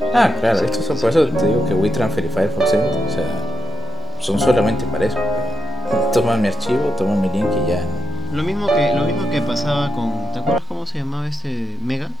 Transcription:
Already playing: G#2 G3 A#3 C4 G4 A#4 C5 D#5 F5
0.59 D#4 G4 C5
1.29 D#2 D#3
1.35 F#3 F#4 A#4 C#5
1.41 C#3
2.60 F#4 A4 D5
2.82 D2 C3
2.89 F#3 E4
4.34 C#2 C#3
4.41 C3 G#4 C5 F5
4.45 F4
5.16 G#4 C5 D#5
5.85 C5
5.91 F4 G#4 C#5
6.66 F4 A#4
7.41 F2 D#3 G#3 D#4 F4 G#4 C5
8.68 F4 G#4 D5
8.93 A#2 F3 G#3
8.97 D4
10.47 D#2 C#3 F#3 C#4 A#4 C#5 F5

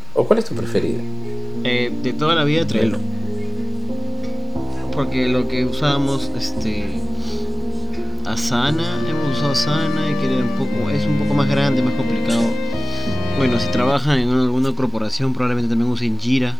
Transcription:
0.52 A#2
0.87 A#3
1.21 G#4
1.55 A#3
1.89 D4
2.22 A#3
2.56 G#2
2.89 A#3
3.23 G#4
3.56 A#3
3.89 C4
4.22 A#3
4.55 C2
4.89 C4
5.22 G4
5.55 C4
5.89 D#4
6.22 C4
6.56 D2
6.91 A#3
7.26 G#4
7.61 A#3
7.97 F4
8.32 A#3
8.67 A#2 D5
9.01 F3
9.35 A#3
9.68 G3 D4
10.03 A#4
10.38 A#3
10.71 G#2 G#3 C5
11.05 D#3
11.38 C4
11.71 A#3 D#4
12.07 A#4
12.40 C4
12.73 C2 D#5
13.06 G2 F3
13.41 C4
13.74 G3 D#4

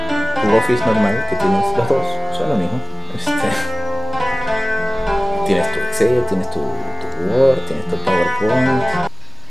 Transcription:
Already playing: F2 C3 F3 E4
0.09 D4
0.36 C4
0.43 F3
0.49 B3
0.80 A3
0.87 B3
0.94 A3
1.05 F2
1.40 G3
1.67 C3
1.74 F3
2.27 F3
2.91 F3
3.26 D4
3.40 C4
3.53 F2
4.13 C3 C4
4.20 B3
4.41 B3
4.47 A3
4.77 F3
5.07 G3
5.39 F3
5.58 A3
5.99 F2
6.62 C3
7.24 F3
7.85 F3
8.07 B3
8.49 F2 A3
8.66 G3
8.80 A3
8.93 F3
9.03 G3

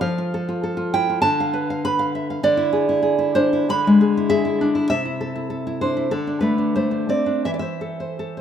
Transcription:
0.01 F3 F5
0.18 F4
0.34 A4
0.49 F4
0.63 A4
0.77 F4
0.94 E4 G5
1.10 F4
1.22 D3 A5
1.40 F5
1.53 B4
1.70 F5
1.85 B4 B5
1.99 F5
2.15 E5
2.30 F5
2.43 D3 D5
2.57 E4
2.73 G#4
2.89 E4
3.02 G#4
3.19 E4
3.35 D4 C5
3.53 E4
3.69 D3 B5
3.87 G#3
4.01 G#4
4.17 E4
4.30 G#4 E5
4.45 E4
4.61 D4
4.75 E4
4.90 C3 E5
5.05 E4
5.21 A4
5.36 E4
5.50 A4
5.67 E4
5.81 D4 C5
5.97 E4
6.11 D3 A4
6.27 D4
6.41 A3 B4
6.58 D4
6.76 A3 C5
6.91 D4
7.09 C4 D5
7.26 D4
7.45 E3 E5
7.54 D5
7.59 C5 E5
7.81 A4
8.00 C5
8.19 A4
8.37 C5

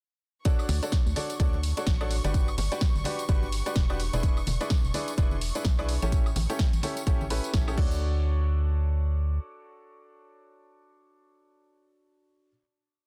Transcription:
0.45 D4 F#4 A4 C#5 D5 C#6, kick, closed hi-hat, tambourine
0.59 tambourine, high woodblock
0.69 D2, open hi-hat, tambourine, high conga
0.83 D4 F#4 A4 C#5 D5, closed hi-hat, tambourine
0.92 kick, snare, closed hi-hat, tambourine
1.06 D2, tambourine
1.16 D4 F#4 A4 C#5 D5, open hi-hat, tambourine, high conga
1.29 closed hi-hat, tambourine
1.40 D2 D4 F#4 A4 C#5 D5, kick, closed hi-hat, tambourine
1.53 tambourine, high conga
1.63 open hi-hat, tambourine
1.77 D4 F#4 A4 C#5 D5, closed hi-hat, tambourine
1.87 A1, kick, snare, closed hi-hat, tambourine
2.01 D4 F#4 A4 C#5 D5, tambourine, high woodblock
2.11 open hi-hat, tambourine
2.24 G1 D4 F#4 G4 B4 D5, closed hi-hat, tambourine
2.34 kick, closed hi-hat, tambourine
2.48 tambourine, high woodblock
2.58 G1, open hi-hat, tambourine, high conga
2.72 D4 F#4 G4 B4 D5, closed hi-hat, tambourine
2.81 kick, snare, closed hi-hat, tambourine
2.95 G1, tambourine
3.04 D4 F#4 G4 B4 D5, open hi-hat, tambourine, high conga
3.19 closed hi-hat, tambourine
3.29 G1 D4 F#4 G4 B4 D5, kick, closed hi-hat, tambourine
3.43 tambourine, high conga
3.52 open hi-hat, tambourine
3.66 D4 F#4 G4 B4 D5, closed hi-hat, tambourine
3.76 E1, kick, snare, closed hi-hat, tambourine
3.90 D4 F#4 G4 B4 D5, tambourine, high woodblock
4.00 open hi-hat, tambourine
4.13 E1 D4 E4 G#4 B4 D5, closed hi-hat, tambourine
4.23 kick, closed hi-hat, tambourine
4.37 tambourine, high woodblock
4.47 E1, open hi-hat, tambourine, high conga
4.61 D4 E4 G#4 B4 D5, closed hi-hat, tambourine
4.70 kick, snare, closed hi-hat, tambourine
4.84 E1, tambourine
4.94 D4 E4 G#4 B4 D5, open hi-hat, tambourine, high conga
5.08 closed hi-hat, tambourine
5.18 E1 D4 E4 G#4 B4 D5, kick, closed hi-hat, tambourine
5.31 tambourine, high conga
5.41 open hi-hat, tambourine
5.55 D4 E4 G#4 B4 D5, closed hi-hat, tambourine
5.65 B1, kick, snare, closed hi-hat
5.79 D4 E4 G#4 B4 D5, tambourine, high woodblock
5.89 open hi-hat, tambourine
6.02 A1 C#4 E4 G4 A4 C#5, closed hi-hat, tambourine
6.12 kick, closed hi-hat, tambourine
6.26 tambourine, high woodblock
6.36 A1, open hi-hat, tambourine, high conga
6.50 C#4 E4 G4 A4 C#5, closed hi-hat, tambourine
6.59 kick, snare, closed hi-hat, tambourine
6.73 A1, closed hi-hat, tambourine
6.83 C#4 E4 G4 A4 C#5, open hi-hat, tambourine, high conga
6.97 closed hi-hat, tambourine
7.07 A1 C#4 E4 G4 A4 C#5, kick, closed hi-hat, tambourine
7.21 tambourine, high conga
7.30 C#4 E4 G4 A4 B4, open hi-hat, tambourine
7.44 closed hi-hat, tambourine
7.54 A1 C#4 E4 G4 A4 C#5, kick, snare, closed hi-hat, tambourine
7.68 C#4 E4 G4 A4 C#5, tambourine, high woodblock
7.78 D2 D4 F#4 A4 C#5 D5, kick, crash
7.91 tambourine

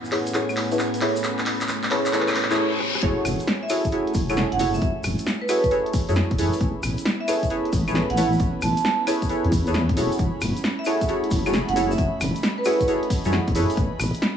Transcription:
Already playing: A2 A3 B3 C#4 E4 F#5 G#5 B5, riser
0.05 shaker
0.12 E4 G#4 A4 B4 C#5, clap, open hi-hat
0.27 closed hi-hat, shaker
0.34 E4 G#4 A4 B4 C#5, clap, closed hi-hat, shaker
0.49 claves, shaker
0.57 clap, open hi-hat
0.71 E4 G#4 A4 B4 C#5, closed hi-hat, shaker
0.79 clap, shaker
0.94 closed hi-hat, shaker
1.01 E4 G#4 A4 B4 C#5, clap, open hi-hat
1.16 shaker
1.23 F#4, clap, closed hi-hat, shaker
1.39 clap, shaker
1.46 clap, open hi-hat
1.61 clap, closed hi-hat, shaker
1.68 clap, shaker
1.83 clap, shaker
1.91 E4 G#4 A4 B4 C#5, clap, open hi-hat
2.05 clap, closed hi-hat, shaker
2.13 E4 G#4 A4 B4 C#5, clap, closed hi-hat, reverse cymbal, shaker
2.21 clap
2.28 clap, closed hi-hat, claves, shaker
2.32 clap
2.35 clap, open hi-hat
2.43 clap
2.50 E4 G#4 A4 B4 C#5, clap, closed hi-hat, shaker
2.54 clap
2.80 cross-stick
2.95 cross-stick
3.02 F#1 A3 C#4 E4 F#4 G#4 A4 C#5 G#5, kick, closed hi-hat, shaker
3.25 F#1, cross-stick, open hi-hat, claves, shaker
3.40 closed hi-hat, shaker
3.47 snare, shaker
3.63 E5
3.69 E4 F#4 G#4 A4 C#5 E5, open hi-hat, claves, shaker
3.85 kick, closed hi-hat, shaker
3.91 E4 F#4 G#4 A4 C#5, closed hi-hat, shaker
4.07 closed hi-hat
4.14 F#1, kick, open hi-hat, shaker
4.29 E4 F#4 G#4 A4 C#5, closed hi-hat, claves, shaker
4.37 snare, shaker
4.52 F#1 F#5, closed hi-hat
4.59 E4 F#4 G#4 A4 C#5, open hi-hat, shaker
4.74 E5, shaker
4.82 F#1, kick, closed hi-hat, shaker
5.04 F#1, cross-stick, open hi-hat, claves, shaker
5.19 closed hi-hat, shaker
5.26 snare, shaker
5.42 B4
5.49 E4 F#4 G#4 A4 C#5, cross-stick, open hi-hat, claves, shaker
5.64 kick, closed hi-hat, shaker
5.71 E4 F#4 G#4 A4 C#5, closed hi-hat, shaker
5.86 closed hi-hat
5.93 kick, open hi-hat, shaker
6.08 F#2 E4 F#4 G#4 A4 C#5, closed hi-hat, shaker
6.16 snare, shaker
6.31 E1, kick, closed hi-hat
6.38 F#2 E4 G#4 A4 B4 C#5, open hi-hat, shaker
6.53 open hi-hat, shaker
6.61 A1 B3 B5, kick, closed hi-hat, shaker
6.83 A1, cross-stick, open hi-hat, claves, shaker
6.98 closed hi-hat, shaker
7.05 snare, shaker
7.21 E5
7.28 E4 G#4 A4 B4 C#5 E5, open hi-hat, claves, shaker
7.43 kick, closed hi-hat, shaker
7.49 E4 G#4 A4 B4 C#5, closed hi-hat, shaker
7.65 closed hi-hat
7.73 A1, kick, open hi-hat, shaker
7.88 E4 G#4 A4 B4 C#5, closed hi-hat, claves, shaker
7.95 snare, shaker
8.10 A1 F#5, closed hi-hat
8.17 E4 A4 B4 C#5, open hi-hat, shaker
8.33 shaker
8.39 A1, kick, closed hi-hat, shaker
8.62 A1 A5, cross-stick, open hi-hat, claves, shaker
8.77 closed hi-hat, shaker
8.85 snare, shaker
9.07 E4 G#4 A4 B4 C#5, cross-stick, open hi-hat, claves, shaker
9.22 kick, closed hi-hat, shaker
9.29 E4 G#4 A4 B4 C#5, closed hi-hat
9.44 E2, closed hi-hat
9.52 kick, open hi-hat, shaker
9.67 E4 G#4 A4 B4 C#5, closed hi-hat, shaker
9.74 snare, shaker
9.89 kick, closed hi-hat
9.97 E1 E4 F#4 G#4 A4 C#5, open hi-hat, shaker
10.12 open hi-hat, shaker
10.19 F#1 A3, kick, closed hi-hat, shaker
10.41 F#1, cross-stick, open hi-hat, claves, shaker
10.57 closed hi-hat, shaker
10.64 snare, shaker
10.79 E5
10.85 E4 F#4 G#4 A4 C#5 E5, open hi-hat, claves, shaker
11.01 kick, closed hi-hat, shaker
11.08 E4 F#4 G#4 A4 C#5, closed hi-hat, shaker
11.24 closed hi-hat
11.31 F#1, kick, open hi-hat, shaker
11.46 E4 F#4 G#4 A4 C#5, closed hi-hat, claves, shaker
11.53 snare, shaker
11.68 F#1 F#5, closed hi-hat
11.76 E4 F#4 G#4 A4 C#5, open hi-hat, shaker
11.91 E5, shaker
11.98 F#1 D#5, kick, closed hi-hat, shaker
12.21 F#1, cross-stick, open hi-hat, claves, shaker
12.36 closed hi-hat, shaker
12.43 snare, shaker
12.58 B4
12.65 E4 F#4 G#4 A4 C#5, cross-stick, open hi-hat, claves, shaker
12.80 kick, closed hi-hat, shaker
12.88 E4 F#4 G#4 A4 C#5, closed hi-hat, shaker
13.03 closed hi-hat
13.10 kick, open hi-hat, shaker
13.25 F#2 E4 F#4 G#4 A4 C#5, closed hi-hat, shaker
13.32 snare, shaker
13.48 E1, kick, closed hi-hat
13.55 F#2 E4 G#4 A4 B4 C#5, open hi-hat, shaker
13.70 open hi-hat, shaker
13.77 A1 B3 C#4 E4, kick, closed hi-hat, shaker
14.00 A1, cross-stick, open hi-hat, claves, shaker
14.14 closed hi-hat, shaker
14.22 snare, shaker

